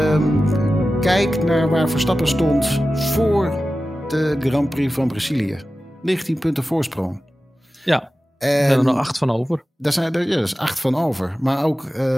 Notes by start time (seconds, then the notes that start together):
Already playing: G#1 G#2 D#3 G#3 B3 D#4 F#4 G#4
0.21 B3
0.35 G#1
0.50 D#4 C#5
0.79 B1 B3 B4
1.09 G#4
1.39 D#4
1.68 G#4
1.97 B1 D#4
2.26 C#2 C#3 E4 B4 E5
2.56 B3
2.71 C#2
2.85 E4 E5
3.15 E2 B3 D#5
3.44 A4 C#5
3.59 B4
3.74 E4
4.03 B4
4.32 D#2 E4
4.62 E2 E3 B4
4.91 C#4
5.06 E2
5.21 G#4 C#5
5.50 G#2 C#4 B4
5.80 B4
6.09 G#4
6.38 B4
6.67 A1 G#4
6.97 B1 B2 B3 B4 D#5
7.27 B3 C#5
7.42 B1
7.56 D#4 D#5
7.85 D#2 B3
8.14 E2 E3 E5
8.44 G#4
8.73 C#5
9.03 D#2 F#4
9.18 G#4